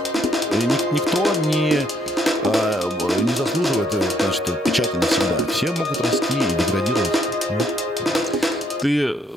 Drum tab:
HH |x-x-x-x-x-x-x-xx|x-xxx-x-xxxxxxxx|x-x-x-x-x-x-x---|x-xxx-xxx-x--xxx|
SD |-o-o-o-o---o-o--|--o----oo--o----|-o-o-o-o---o-o--|--o---ooo--o----|

HH |x-x-x-x-x-x-x-xx|x-xxx-x-xxxxxxxx|
SD |-o-o-o-o---o-o--|--o----oo--o----|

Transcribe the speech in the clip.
Ник- никто не, не заслуживает э, значит, печати навсегда. Все могут расти и деградировать. Вот. Ты